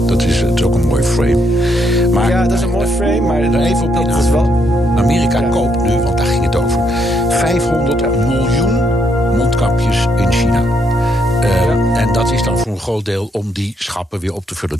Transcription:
Already playing: synth drone A#1 A#2, analog synth pad A#3 F4 C5 D#5
1.29 kettle gongs F4
1.92 analog synth pad G#5
2.15 analog synth pad F5
3.06 kettle gongs D#4
4.17 kettle gongs C2
8.85 analog synth pad A#5

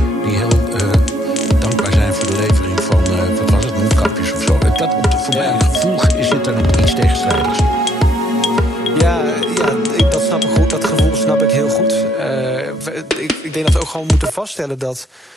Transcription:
Already playing: synth texture C#4 C#5
0.09 ambient pad A3 E4 C#5
0.51 kick, closed hi-hat
0.80 closed hi-hat
0.94 kick
1.08 closed hi-hat
1.36 closed hi-hat
1.39 closed hi-hat
1.41 closed hi-hat
1.43 closed hi-hat
1.48 kick, closed hi-hat
1.65 closed hi-hat
1.72 closed hi-hat
1.79 cross-stick, closed hi-hat
1.86 closed hi-hat
1.93 kick
2.21 closed hi-hat
2.25 closed hi-hat
2.28 closed hi-hat
2.32 closed hi-hat
2.35 closed hi-hat
2.39 closed hi-hat
2.42 closed hi-hat
2.46 kick, closed hi-hat
2.78 cross-stick, closed hi-hat
2.92 kick
3.06 closed hi-hat
3.49 kick
3.63 closed hi-hat
3.91 kick, closed hi-hat
4.05 cross-stick
4.47 kick, closed hi-hat
4.62 ambient pad A#3 F#4 G#4, soft synth lead F#5, kick
4.76 claves
5.04 kick, cross-stick, closed hi-hat
5.32 closed hi-hat, claves
5.61 kick, closed hi-hat
5.75 soft synth lead D#5, claves
5.82 closed hi-hat
6.03 kick
6.10 closed hi-hat
6.32 soft synth lead C#5, cross-stick, claves
6.60 kick
6.65 kick
6.69 kick
6.74 kick, closed hi-hat
6.79 kick
6.83 kick
6.88 soft synth lead F#5, claves
7.02 kick
7.31 cross-stick, closed hi-hat, claves
7.34 cross-stick, claves
7.38 cross-stick, claves
7.41 cross-stick
7.45 soft synth lead G#5, cross-stick
7.48 cross-stick
7.52 cross-stick
7.55 kick, cross-stick, closed hi-hat
7.87 closed hi-hat, claves
8.01 soft synth lead A#5, kick
8.44 closed hi-hat, claves
8.58 soft synth lead A#4, kick, cross-stick
8.86 claves
9.00 kick, closed hi-hat
9.14 ambient pad A3 E4 C#5, soft synth lead A4
9.43 claves
9.57 cross-stick, closed hi-hat
9.61 cross-stick
9.64 cross-stick
9.68 cross-stick
9.85 closed hi-hat
9.99 soft synth lead C#5, kick, claves
10.14 closed hi-hat
10.42 closed hi-hat, claves
10.56 kick
10.70 closed hi-hat
10.84 cross-stick
10.99 kick, claves
13.11 snare
13.30 snare
13.67 ambient pad A#3 F#4 G#4, kick, claves
13.82 closed hi-hat
14.10 kick, closed hi-hat
14.24 soft synth lead D#5, cross-stick

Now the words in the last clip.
die heel uh, dankbaar zijn voor de levering van, uh, wat was het, mondkapjes of zo. Dat, op de, voor ja. mijn gevoel zit daar iets tegenstrijdigs in. Ja, ja dat, snap ik goed, dat gevoel snap ik heel goed. Uh, ik, ik denk dat we ook gewoon moeten vaststellen dat